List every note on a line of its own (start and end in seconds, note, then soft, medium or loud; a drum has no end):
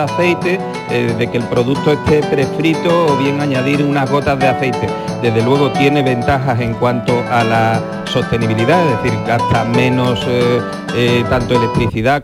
0.00 0.18 A2 medium
0.00 0.39 A2 medium
0.07 0.28 F#3 medium
0.07 0.28 A3 soft
0.07 0.24 D4 soft
0.07 0.28 D4 medium
0.07 0.24 A4 medium
0.07 0.71 B4 medium
0.07 0.23 D5 soft
0.07 0.22 F#5 soft
0.07 pandeiro medium
0.22 0.38 F#2 medium
0.22 0.41 A4 soft
0.22 0.40 D5 medium
0.22 0.40 F#5 medium
0.22 pandeiro medium
0.41 0.76 B2 loud
0.41 1.06 B2 medium
0.41 0.74 F#3 medium
0.41 0.74 B3 medium
0.41 0.74 C#4 medium
0.41 0.58 F#4 medium
0.41 0.58 B4 medium
0.41 0.58 C#5 medium
0.41 0.58 F#5 medium
0.41 pandeiro medium
0.59 0.88 B4 soft
0.59 0.89 C#5 soft
0.59 0.87 F#5 medium
0.59 pandeiro soft
0.74 1.38 A4 medium
0.74 pandeiro medium
0.89 1.36 F#3 medium
0.89 1.36 B3 medium
0.89 1.36 C#4 medium
0.89 1.23 B4 medium
0.89 1.23 C#5 medium
0.89 1.22 F#5 medium
0.89 pandeiro medium
1.08 1.66 F#2 medium
1.08 1.73 F#2 medium
1.08 pandeiro medium
1.26 1.39 B4 soft
1.26 1.39 C#5 soft
1.26 1.40 F#5 soft
1.26 pandeiro soft
1.40 1.70 F#3 medium
1.40 1.70 B3 medium
1.40 1.70 C#4 medium
1.40 1.56 F#4 medium
1.40 1.54 B4 medium
1.40 1.56 C#5 medium
1.40 1.53 F#5 medium
1.40 pandeiro medium
1.55 1.73 B4 soft
1.55 1.73 C#5 soft
1.55 1.72 F#5 medium
1.55 pandeiro medium
1.74 2.18 B2 medium
1.74 2.39 B2 medium
1.74 2.21 G3 medium
1.74 2.21 B3 medium
1.74 1.90 D4 medium
1.74 2.21 D4 medium
1.74 1.91 G4 medium
1.74 2.06 B4 medium
1.74 1.91 B4 medium
1.74 1.91 D5 medium
1.74 pandeiro medium
1.92 2.06 G4 soft
1.92 2.06 B4 soft
1.92 2.07 D5 soft
1.92 pandeiro soft
2.06 2.11 A4 medium
2.06 muted cavaquinho stroke soft
2.06 pandeiro medium
2.22 2.38 D3 medium
2.22 2.69 G3 medium
2.22 2.69 B3 medium
2.22 2.69 D4 medium
2.22 2.75 G4 medium
2.22 2.40 G4 medium
2.22 2.40 B4 medium
2.22 2.39 D5 medium
2.22 pandeiro medium
2.42 3.05 B2 medium
2.42 2.85 D3 medium
2.42 muted cavaquinho stroke soft
2.42 pandeiro medium
2.60 2.73 G4 soft
2.60 2.74 B4 soft
2.60 2.74 D5 soft
2.60 pandeiro soft
2.73 3.02 G3 medium
2.73 3.03 B3 medium
2.73 2.90 D4 soft
2.73 3.03 D4 medium
2.73 2.89 G4 soft
2.73 2.90 A4 medium
2.73 2.89 B4 medium
2.73 2.87 D5 medium
2.73 pandeiro medium
2.89 3.05 G#2 medium
2.89 3.07 G4 medium
2.89 3.06 B4 medium
2.89 3.07 C#5 medium
2.89 3.06 D5 medium
2.89 pandeiro soft
3.08 3.72 A2 medium
3.08 3.65 A2 loud
3.08 3.54 G3 medium
3.08 3.54 C#4 medium
3.08 3.54 E4 medium
3.08 3.24 G4 medium
3.08 3.24 A4 medium
3.08 3.24 B4 loud
3.08 3.25 C#5 medium
3.08 3.24 G5 medium
3.08 pandeiro medium
3.25 3.34 A4 medium
3.25 3.56 A4 soft
3.25 3.55 C#5 soft
3.25 3.54 G5 soft
3.25 pandeiro soft
3.40 pandeiro medium
3.54 4.02 G3 medium
3.54 4.02 C#4 medium
3.54 4.02 E4 medium
3.54 3.90 A4 medium
3.54 3.74 C#5 medium
3.54 3.89 C#5 medium
3.54 3.89 G5 medium
3.54 pandeiro medium
3.73 4.32 C#3 medium
3.73 4.39 E3 medium
3.73 4.21 E5 medium
3.73 pandeiro medium
3.92 4.06 A4 soft
3.92 4.06 C#5 soft
3.92 4.07 G5 soft
3.92 pandeiro soft
4.06 4.36 G3 medium
4.06 4.36 C#4 medium
4.06 4.36 E4 medium
4.06 4.23 G4 medium
4.06 4.22 A4 medium
4.06 4.21 C#5 medium
4.06 4.21 G5 medium
4.06 pandeiro medium
4.22 4.40 A4 soft
4.22 4.39 C#5 soft
4.22 4.39 G5 soft
4.22 pandeiro medium
4.40 4.84 D3 medium
4.40 5.06 D3 medium
4.40 4.87 F#3 medium
4.40 4.87 A3 medium
4.40 4.56 E4 medium
4.40 4.87 E4 medium
4.40 4.76 F#4 medium
4.40 4.57 A4 medium
4.40 4.57 D5 medium
4.40 4.57 F#5 medium
4.40 pandeiro medium
4.58 4.72 A4 soft
4.58 4.72 D5 soft
4.58 4.72 F#5 soft
4.58 pandeiro soft
4.72 4.87 A4 medium
4.72 muted cavaquinho stroke soft
4.72 pandeiro medium
4.87 5.04 A2 medium
4.87 5.35 F#3 medium
4.87 5.35 A3 medium
4.87 5.36 E4 medium
4.87 5.24 A4 medium
4.87 5.06 A4 medium
4.87 5.05 D5 medium
4.87 5.05 F#5 medium
4.87 pandeiro medium
5.07 5.72 A2 medium
5.07 5.51 A2 medium
5.07 muted cavaquinho stroke soft
5.07 pandeiro medium
5.25 5.40 G4 medium
5.25 5.38 A4 soft
5.25 5.39 D5 soft
5.25 5.39 F#5 soft
5.25 pandeiro soft
5.39 5.84 F#3 medium
5.39 5.84 A3 soft
5.39 5.56 E4 soft
5.39 5.84 E4 medium
5.39 5.55 A4 soft
5.39 5.55 A4 medium
5.39 5.54 D5 medium
5.39 5.53 F#5 medium
5.39 pandeiro medium
5.54 5.71 A2 medium
5.54 5.72 G4 medium
5.54 5.72 A4 medium
5.54 5.72 D5 medium
5.54 5.72 F#5 medium
5.54 pandeiro medium
5.73 6.32 D3 medium
5.73 6.38 D3 medium
5.73 5.90 E4 medium
5.73 6.71 F#4 medium
5.73 5.90 A4 medium
5.73 5.90 D5 medium
5.73 5.90 F#5 medium
5.73 pandeiro medium
5.91 6.22 A4 soft
5.91 6.20 D5 soft
5.91 6.19 F#5 soft
5.91 pandeiro soft
6.07 6.53 F#3 soft
6.07 6.53 A3 soft
6.07 6.53 E4 medium
6.07 pandeiro medium
6.21 6.56 A4 soft
6.21 6.55 D5 medium
6.21 6.55 F#5 medium
6.21 pandeiro medium
6.42 7.05 A2 soft
6.57 6.87 F#3 medium
6.57 6.87 A3 medium
6.57 6.87 E4 medium
6.57 6.71 A4 soft
6.57 6.72 D5 soft
6.57 6.73 F#5 soft
6.72 6.89 E4 medium
6.72 6.89 A4 medium
6.72 6.88 D5 medium
6.72 6.87 F#5 medium
6.88 7.39 G3 medium
6.88 7.40 C#4 medium
6.88 7.40 E4 medium
6.88 7.06 A4 soft
6.88 7.06 D5 soft
6.88 7.05 F#5 medium
7.08 7.51 A2 medium
7.08 7.72 A2 medium
7.08 7.23 G4 soft
7.08 7.39 A4 medium
7.08 7.24 A4 soft
7.08 7.24 C#5 medium
7.08 7.24 G5 medium
7.08 pandeiro medium
7.26 7.39 A4 medium
7.26 7.40 C#5 medium
7.26 7.40 G5 medium
7.26 pandeiro soft
7.40 7.86 G3 medium
7.40 7.86 C#4 medium
7.40 7.86 E4 medium
7.40 7.56 G4 soft
7.40 7.55 A4 soft
7.40 8.03 C#5 medium
7.40 7.55 C#5 medium
7.40 7.54 G5 medium
7.40 pandeiro medium
7.55 7.71 E2 medium
7.55 7.73 A4 medium
7.55 7.72 C#5 medium
7.55 7.72 G5 medium
7.55 pandeiro medium
7.74 8.03 A2 loud
7.74 8.38 E3 medium
7.74 7.90 G4 soft
7.74 7.90 A4 soft
7.74 7.90 C#5 medium
7.74 7.91 G5 medium
7.74 pandeiro medium
7.92 8.36 G3 medium
7.92 8.37 C#4 medium
7.92 8.37 E4 medium
7.92 8.23 A4 medium
7.92 8.22 C#5 medium
7.92 8.21 G5 medium
7.92 pandeiro soft
8.07 8.58 D5 loud
8.07 pandeiro medium
8.22 8.40 A4 medium
8.22 8.39 C#5 medium
8.22 8.39 G5 medium
8.22 pandeiro medium
8.41 9.04 A2 medium
8.41 8.84 A2 loud
8.41 8.61 F#3 medium
8.41 8.61 C4 medium
8.41 8.57 D4 soft
8.41 8.61 D4 medium
8.41 8.57 A4 medium
8.41 8.57 C5 medium
8.41 8.57 F#5 medium
8.41 pandeiro medium
8.58 8.72 A4 medium
8.58 8.72 C5 medium
8.58 8.73 F#5 medium
8.58 pandeiro soft
8.72 9.19 F#3 medium
8.72 9.19 C4 medium
8.72 9.19 D4 medium
8.72 9.08 B4 medium
8.72 muted cavaquinho stroke soft
8.72 pandeiro medium
8.88 9.46 A2 medium
8.88 9.23 A4 medium
8.88 9.22 C5 medium
8.88 9.22 F#5 medium
8.88 pandeiro medium
9.07 9.71 A2 medium
9.07 9.39 A4 medium
9.07 pandeiro medium
9.25 9.70 F#3 medium
9.25 9.70 C4 medium
9.25 9.70 D4 medium
9.25 9.38 A4 soft
9.25 9.38 C5 medium
9.25 9.38 F#5 medium
9.25 pandeiro soft
9.39 9.54 B4 medium
9.39 muted cavaquinho stroke soft
9.39 pandeiro medium
9.54 9.70 A2 medium
9.54 9.72 A4 medium
9.54 9.71 C5 loud
9.54 9.72 C5 medium
9.54 9.71 F#5 medium
9.54 pandeiro medium
9.73 10.37 G2 medium
9.73 10.17 G2 medium
9.73 10.02 G3 medium
9.73 10.02 A3 medium
9.73 9.89 D4 soft
9.73 10.03 D4 medium
9.73 10.25 A4 medium
9.73 9.89 A4 soft
9.73 9.90 D5 medium
9.73 9.90 G5 medium
9.73 pandeiro medium
9.91 10.05 A4 medium
9.91 10.05 D5 medium
9.91 10.06 G5 medium
9.91 pandeiro soft
10.05 10.51 G3 medium
10.05 10.51 A3 medium
10.05 10.22 D4 soft
10.05 10.52 D4 medium
10.05 10.21 A4 soft
10.05 10.21 D5 medium
10.05 10.19 G5 medium
10.05 pandeiro medium
10.21 10.37 D3 medium
10.21 10.39 A4 medium
10.21 10.26 C#5 medium
10.21 10.38 D5 medium
10.21 10.38 G5 medium
10.21 pandeiro medium
10.40 10.69 G2 loud
10.40 11.04 D3 medium
10.40 10.56 D4 soft
10.40 10.56 A4 medium
10.40 10.87 D5 medium
10.40 10.57 D5 soft
10.40 10.57 G5 medium
10.40 pandeiro medium
10.58 11.03 G3 medium
10.58 11.03 A3 medium
10.58 11.03 D4 medium
10.58 10.88 A4 medium
10.58 10.88 D5 medium
10.58 10.86 G5 medium
10.58 pandeiro soft
10.73 pandeiro medium
10.87 11.05 A4 medium
10.87 11.52 C#5 medium
10.87 11.05 D5 medium
10.87 11.04 G5 medium
10.87 pandeiro medium
11.06 11.56 G2 loud
11.06 11.71 G2 medium
11.06 11.27 E3 medium
11.06 11.27 B3 medium
11.06 11.22 D4 soft
11.06 11.27 D4 medium
11.06 11.22 G4 medium
11.06 11.23 B4 medium
11.06 11.23 E5 medium
11.06 pandeiro medium
11.24 11.38 G4 medium
11.24 11.39 B4 medium
11.24 11.39 E5 medium
11.24 pandeiro soft
11.39 11.85 E3 medium
11.39 11.85 B3 medium
11.39 11.85 D4 medium
11.39 muted cavaquinho stroke soft
11.39 pandeiro medium
11.54 11.90 B2 medium
11.54 11.89 G4 medium
11.54 11.90 B4 medium
11.54 11.88 B4 medium
11.54 11.88 E5 medium
11.54 pandeiro medium
11.74 11.90 G2 medium
11.74 pandeiro medium